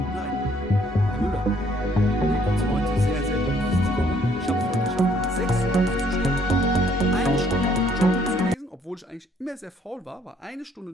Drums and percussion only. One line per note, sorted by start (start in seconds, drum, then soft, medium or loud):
4.48 closed hi-hat medium
4.61 closed hi-hat soft
4.74 closed hi-hat medium
4.74 high tom soft
4.86 closed hi-hat medium
4.99 closed hi-hat medium
5.24 closed hi-hat medium
5.36 closed hi-hat medium
5.49 closed hi-hat medium
5.62 closed hi-hat soft
5.74 closed hi-hat medium
5.87 closed hi-hat medium
6.00 closed hi-hat medium
6.12 closed hi-hat soft
6.25 closed hi-hat medium
6.37 closed hi-hat soft
6.50 closed hi-hat medium
6.63 closed hi-hat soft
6.75 closed hi-hat medium
6.88 closed hi-hat soft
7.00 closed hi-hat medium
7.13 closed hi-hat soft
7.26 closed hi-hat medium
7.38 closed hi-hat medium
7.51 closed hi-hat medium
7.63 closed hi-hat soft
7.76 closed hi-hat medium
7.89 closed hi-hat soft
8.01 closed hi-hat medium
8.14 closed hi-hat soft
8.26 closed hi-hat medium
8.26 high tom medium
8.39 closed hi-hat medium
8.39 high tom medium